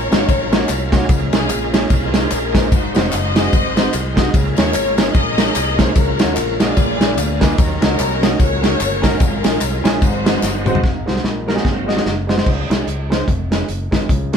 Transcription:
Already playing: F#3 A#3 C#4 F4 A#4 C#5
0.11 G#1 A#3 C#4 F4 F#4 C#5, snare, ride, tambourine
0.29 A#1, kick, ride, tambourine
0.52 A#3 C#4 F4 F#4 C#5, snare, ride, tambourine
0.68 C2 F5, clap, ride, tambourine
0.92 A#3 C#4 F4 F#4 C#5 G#5, kick, snare, ride, tambourine
1.09 C#2 C#3 G#3 A#3 C#4 F4 A#4, kick, ride, tambourine
1.33 C2 A#3 C#4 F4 G#4 C#5, snare, ride, tambourine
1.49 A#1, clap, ride, tambourine
1.73 A#3 C#4 F4 G#4 C#5, snare, ride, tambourine
1.90 C2 F4 G#4 C5, kick, ride, tambourine
2.13 A#3 C#4 F4 G#4 A#4, snare, ride, tambourine
2.31 A#1 F4 A#4, clap, ride, tambourine
2.54 A#3 C#4 F4 G#4 C5, kick, snare, ride, tambourine
2.71 G#1 G#2 G#3 C4 D#4 F#4 C5, kick, ride, tambourine
2.95 F1 G#3 C4 D#4 F#4 C5 C#5, snare, ride, tambourine
3.12 F#1 F#4 C5 D#5, clap, ride, tambourine
3.35 G#3 C4 D#4 F#4 G#4, snare, ride, tambourine
3.53 G#1, kick, ride, tambourine
3.76 G#3 C4 D#4 F#4 C5, snare, ride, tambourine
3.93 C2, clap, ride, tambourine
4.16 G#3 C4 D#4 F#4 D#5, kick, snare, ride, tambourine
4.34 C#2 C#3 G#3 A#3 C#4 F4 A#4, kick, ride, tambourine
4.57 D#2 A#3 C#4 F4 G#4 A#4 C#5, snare, ride, tambourine
4.74 G#1, clap, ride, tambourine
4.97 A#3 C#4 F4 G#4 C#5, snare, ride, tambourine
5.14 A#1 G#4 A#4 D#5, kick, ride, tambourine
5.38 A#3 C#4 F4 G#4 C#5, snare, ride, tambourine
5.55 C2, clap, ride, tambourine
5.79 A#3 C#4 F4 G#4 C5 C#5, kick, snare, ride, tambourine
5.95 C#2 C#3 F#3 A#3 C#4 F4 F#4 A#4 F5, kick, ride, tambourine
6.19 D#2 A#3 C#4 F4 F#4 C#5, snare, ride, tambourine
6.36 A#1 A#4, clap, ride, tambourine
6.59 A#3 C#4 F4 F#4 G#4 D5 D#5, snare, ride, tambourine
6.77 A#1 A#2 G#3 B3 D4 F4 G#4, kick, ride, tambourine
6.82 A#4
7.00 A#3 D4 F4 G#4 B4, snare, ride, tambourine
7.18 D2 F5, clap, ride, tambourine
7.40 A#3 D4 F4 G#4 B4, kick, snare, ride, tambourine
7.58 D#2 D#3 F#3 A#3 C#4 D#4 A#4, kick, ride, tambourine
7.81 C#2 A#3 C#4 D#4 F#4 A#4 C#5, snare, ride, tambourine
7.99 C2, clap, ride, tambourine
8.22 A#3 C#4 D#4 F#4 D#5, snare, ride, tambourine
8.40 C#2 C#3 G#3 C#4 F#4 A#4 C#5, kick, ride, tambourine
8.46 A#3
8.62 C#4 F#4 A#4, snare, ride, tambourine
8.80 G1, clap, ride, tambourine
9.02 C#4 F#4 A#4, kick, snare, ride, tambourine
9.20 G#1 G#2 G#3 C#4 F4 A#4, kick, ride, tambourine
9.43 A#1 C#4 F4 G#4, snare, ride, tambourine
9.61 C2, clap, ride, tambourine
9.84 A#1 C#4 F4 G#4, snare, ride, tambourine
10.02 G#1 G#2 D#3 F#3 G#3 C4 D#4 F4 F#4 C5, kick, ride, tambourine
10.07 F#4
10.24 G#3 C4 D#4 F#4 C5, snare, ride, tambourine
10.43 G1, snare, clap, tambourine
10.66 G#3 C4 D#4 F#4 C5, mid tom, tambourine
10.75 floor tom
10.83 G#1 G#2, kick, snare
11.06 C2 G#3 D#4 F#4 C5, snare
11.16 snare
11.24 A#1, snare
11.47 F#3 G#3 A#3 C4 D#4 F#4 A#4, snare
11.54 G#3 D#4 F#4 G#4, snare
11.65 G#1, kick, snare
11.86 G#3 D#4 F#4 D#5, snare
11.95 G#3 D#4 F#4 D#5, snare
12.06 F#1, snare
12.27 G#3 D#4 F#4 C5, snare
12.37 G#3 D#4 F#4 C5, snare
12.46 C#2 C#3, kick, crash
12.70 C2 G#3 C#4 F4 C#5, snare, closed hi-hat
12.87 C#2, closed hi-hat
13.10 G#3 C#4 F4 C5, snare, closed hi-hat
13.28 F1, kick, closed hi-hat
13.51 G#3 C#4 F4 B4, snare, closed hi-hat
13.69 F#1, closed hi-hat
13.91 G#1 G#3 C#4 F4 B4, kick, snare, closed hi-hat
14.09 C#2 C#3, kick, closed hi-hat
14.32 A#3 C#4, closed hi-hat

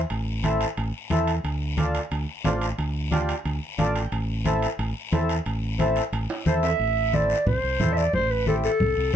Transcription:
0.10 A1, high conga, high timbale, long guiro
0.43 C4 E4 A4, high conga, high timbale, short guiro
0.61 high timbale, short guiro
0.77 A1, high conga, high timbale, long guiro
1.10 E2 C4 E4 A4, high conga, high timbale, short guiro
1.27 high timbale, short guiro
1.44 D2, high conga, high timbale, long guiro
1.77 D4 F4 A4, high conga, high timbale, short guiro
1.94 high timbale, short guiro
2.11 D2, high conga, high timbale, long guiro
2.44 A1 D4 F4 C5, high conga, high timbale, low timbale, short guiro
2.61 high timbale, short guiro
2.78 D2, high conga, high timbale, long guiro
3.12 D4 F4 G4, high conga, high timbale, short guiro
3.29 high timbale, short guiro
3.45 D2, high conga, high timbale, long guiro
3.78 A1 D4 F4 A4 D5, high conga, high timbale, short guiro
3.95 G5, high timbale, short guiro
4.12 A1, high conga, high timbale, long guiro
4.45 C4 E4 A4, high conga, high timbale, short guiro
4.62 high timbale, short guiro
4.79 A1, high conga, high timbale, long guiro
5.12 E2 C4 E4 A4, high conga, high timbale, low timbale, short guiro
5.29 high timbale, short guiro
5.46 A1, high conga, high timbale, long guiro
5.79 C4 E4 A4, high conga, high timbale, short guiro
5.96 high timbale, short guiro
6.12 A1, high conga, high timbale, long guiro
6.30 high timbale
6.46 E2 C4 E4 A4 C5, high conga, short guiro
6.63 E5, low timbale, short guiro
6.79 A1, high conga, long guiro
7.13 C4 E4 A4 D5, high conga, short guiro
7.30 short guiro
7.46 C2 C5, high conga, low conga, long guiro
7.63 C2
7.80 E2 C4 E4 A4, high conga, low conga, short guiro
7.93 E5
7.97 D5, short guiro
8.13 A1 C5, high conga, low conga, long guiro
8.31 B4
8.47 C4 E4 G4 A4, high conga, short guiro
8.64 A4, short guiro
8.80 C2, high conga, low conga, long guiro
8.97 C2

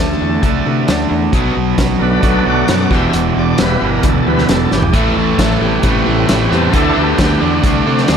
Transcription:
Already playing: D2 D3 A3 D4 A4
0.00 D3 A3
0.21 E2 D3 A3
0.42 C2 D3 A3 D4 G#4 A4, kick, closed hi-hat
0.64 C3 D3 E3 A3
0.88 D2 D3 A3, snare, closed hi-hat
1.09 E2 D3 A3
1.33 B1 B2 F#3 B3, kick, closed hi-hat
1.56 B1 B2 F#3
1.78 B1 B2 F#3, kick, snare, closed hi-hat
1.99 B1 B2 D3 F#3 A3 D4 A#4
2.04 B4
2.23 B1 B2 F#3 B3 D4 B4, kick, closed hi-hat
2.46 B1 B2 F#3 F#4 D5
2.68 F#2 B2 F#3 F#4 D5, snare, closed hi-hat
2.91 E1 E2 B2 E3 G4 E5, kick, snare
3.13 E1 E2 B2, closed hi-hat
3.36 E1 E2 B2 D5
3.58 E1 E2 B2 E3 G3 B3 B4, snare, closed hi-hat
3.81 G1 E2 B2 E3
3.85 A#4
4.03 D2 E2 B2 A4, kick, closed hi-hat
4.26 D2 E2 B2 E3 G3 B3 B4
4.38 snare
4.48 E1 E2 B2 A4, snare, closed hi-hat
4.71 G1 E2 B2 G4, snare
4.82 floor tom
4.93 A1 A2 E3 A3, kick, closed hi-hat
4.97 E4
5.16 A1 A2 E3 A3 A4
5.39 A1 A2 E3 A3, kick, snare, closed hi-hat
5.61 A1 A2 C3 E3 G3 A3 B3
5.83 A1 A2 E3 A3, kick, closed hi-hat
6.06 A1 A2 E3 A3
6.28 A1 A2 E3 A3, snare, closed hi-hat
6.49 E2 A2 E3 A3 G#4, snare
6.53 C4 A4
6.73 D2 D3 E3 A3 D4 E4 A4, kick, closed hi-hat
6.96 D2 D3 A3 B3 D4 G4
7.19 D2 D3 A3 B3 D4 G4, kick, snare, closed hi-hat
7.41 E2 D3 A3 D4
7.64 C2 D3 A3 D4, kick, closed hi-hat
7.87 C3 D3 A3 D4
7.98 snare
8.08 D2 D3 A3 D4, snare, closed hi-hat

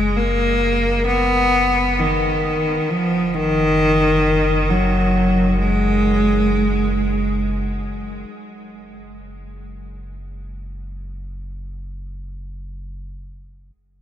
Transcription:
Already playing: F#1 G#3
0.16 A#3
1.06 B3
1.99 D#3
2.84 F#1
2.90 F3
3.35 D#3
4.70 F#3
5.59 G#3
8.29 F#1
13.75 F#1

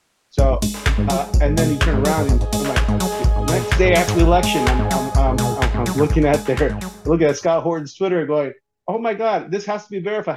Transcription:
0.38 G#2 G#4, kick, tambourine
0.49 G#2 D#5
0.62 G#2, open hi-hat, tambourine, low conga
0.74 snare
0.86 C#3, kick, snare, clap, tambourine
0.98 G#2, low conga
1.03 G#5
1.10 F#3, open hi-hat, tambourine
1.34 B2, kick, tambourine
1.46 G#2
1.57 B2, open hi-hat, tambourine, low conga
1.70 G#2
1.81 C#3, kick, snare, clap, tambourine
1.93 G#2, low conga
2.05 F#3, open hi-hat, tambourine
2.17 G#2
2.29 G#2, kick, tambourine
2.41 G#2, closed hi-hat
2.53 G#2, open hi-hat, tambourine, low conga
2.65 snare, clap
2.76 C#3, kick, snare, clap, tambourine
2.88 G#2, closed hi-hat, low conga
3.00 F#3, open hi-hat, tambourine
3.12 snare
3.24 B2, kick, tambourine
3.36 G#2
3.48 B2, open hi-hat, tambourine
3.60 G#2, snare
3.72 C#3, kick, snare, clap, tambourine
3.84 G#2
3.95 F#3, open hi-hat
4.07 G#2, snare
4.19 G#2, kick, tambourine
4.31 G#2
4.43 G#2, open hi-hat, tambourine, low conga
4.55 snare
4.67 C#3, kick, snare, clap, tambourine
4.79 G#2, low conga
4.91 F#3, open hi-hat, tambourine
5.15 B2, kick, tambourine
5.26 G#2
5.38 B2, open hi-hat, tambourine, low conga
5.50 G#2
5.62 C#3, kick, snare, clap, tambourine
5.74 G#2, low conga
5.86 F#3, open hi-hat, tambourine
5.98 G#2
6.10 G#2, kick, tambourine
6.22 G#2, closed hi-hat
6.34 G#2, open hi-hat, tambourine, low conga
6.46 snare, clap
6.57 C#3, kick, snare, clap, tambourine
6.69 G#2, closed hi-hat, low conga
6.81 F#3, open hi-hat
7.05 B2, kick, tambourine
7.17 G#2
7.29 G#2, open hi-hat, tambourine
7.41 G#2, snare
7.53 G#2, kick, snare, clap, tambourine
7.65 G#3
7.76 G#2, open hi-hat
7.88 B2, snare

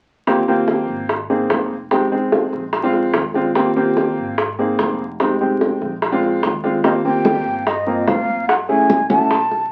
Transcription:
0.27 D#2 A#3 C4 F4 G4, high bongo
0.48 A#3 C4 F4 G4
0.68 high bongo
0.88 G#1
1.09 high bongo
1.30 A#3 C4 D#4 G#4
1.50 F1, high bongo, low bongo
1.91 G#3 C4 D#4 G4, high bongo
2.12 G#3 C4 D#4 G#4
2.32 high bongo
2.53 A#1, high bongo
2.73 high bongo
2.83 G#3 C4 D4 F4
2.93 high bongo
3.14 D#2, high bongo, low bongo
3.34 G#3 C4 D4 F4, high bongo
3.55 A#3 C4 F4 G4, high bongo
3.76 A#3 C4 F4 G4
3.97 high bongo
4.17 G#1
4.38 high bongo
4.59 A#3 C4 D#4 G#4
4.79 F1, high bongo, low bongo
5.20 G#3 C4 D#4 G4, high bongo
5.40 G#3 C4 D#4 G4
5.61 high bongo
5.81 A#1, high bongo
6.02 high bongo
6.12 G#3 C4 D4 F4
6.23 high bongo
6.42 D#2, high bongo, low bongo
6.64 G#3 C4 D4 F4, high bongo
6.84 A#3 C4 F4 G4 D#5, high bongo, high conga
7.05 A#3 C4 F4 G4 G5, high conga
7.25 high bongo, high conga
7.46 G2, high conga
7.66 D#5, high bongo, high conga
7.87 A#3 C4 F4 A#4, high conga
8.07 F#2 F5, high bongo, low bongo, high conga
8.28 high conga
8.48 F#5, high bongo, high conga
8.69 A3 C#4 E4 G#4 G#5, high conga
8.90 high bongo, high conga
9.09 B1 A3 C#4 E4 F#4 A5, high bongo, high conga
9.31 high bongo, high conga
9.51 high bongo, high conga

